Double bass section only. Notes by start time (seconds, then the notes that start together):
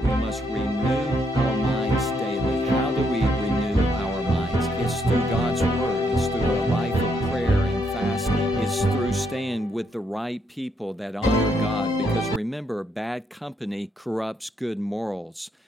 0.04 C2
0.57 C2
0.83 C2
1.09 C2
1.36 C2
1.63 C2
1.89 C2
2.42 C2
2.69 C2
2.96 C2
3.21 C2
3.49 C2
3.75 E1
4.28 E1
4.55 E1
4.81 E1
5.07 E1
5.34 E1
5.61 E1
6.14 E1
6.41 E1
6.68 E1
6.95 E1
7.21 E1
7.48 G1
8.01 G1
8.27 G1
8.54 G1
8.80 G1
9.08 G1
11.25 A1
11.52 A1
12.05 A1